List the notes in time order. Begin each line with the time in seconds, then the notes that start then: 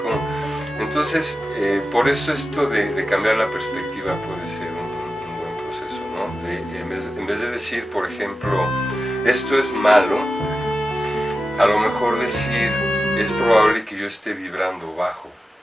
Already playing: C#3 C#4 F#4 A4 B4
0.11 D2 A4
0.43 D4
0.58 C#5
0.74 F#4
1.06 A4 B4
1.39 F#4
1.71 D4
2.03 D2 F#4
2.36 C#4
2.53 G#4
2.68 F#4
3.02 A4 B4
3.37 F#4
3.71 C#4
4.06 A1 A4
4.42 B3
4.79 F#4
5.17 A4
5.55 F#4
5.91 B3
6.26 E2
6.63 B3
6.99 F#4
7.35 A4
7.72 F#4
8.08 B3
8.42 C2 C5
8.68 C4
8.92 G4
9.18 C4
9.44 E4
9.69 C4
9.91 D4 A4
10.15 C4
10.40 D2
10.64 A3
10.89 F#4
11.14 A3
11.37 E4 B4
11.62 A3
11.85 B3
12.10 A3
12.34 C#2 C#5
12.57 G3
12.81 G4
13.04 G3
13.29 F4 A#4
13.53 G3